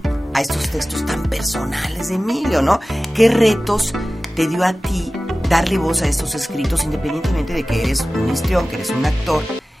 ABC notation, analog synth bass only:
X:1
M:4/4
L:1/16
Q:1/4=100
K:Em
V:1 name="Analog synth bass" clef=bass
D,,3 D,,4 A,,,8- A,,, | D,,3 D,,4 A,,,8- A,,, | E,,,2 z E,,,2 B,,,6- B,,, E,,,4 | A,,,2 z A,,,2 E,,6- E,, A,,,4 |]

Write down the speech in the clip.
a estos textos tan personales de Emilio, ¿no? ¿Qué retos te dio a ti darle voz a estos escritos, independientemente de que eres un histrión, que eres un actor?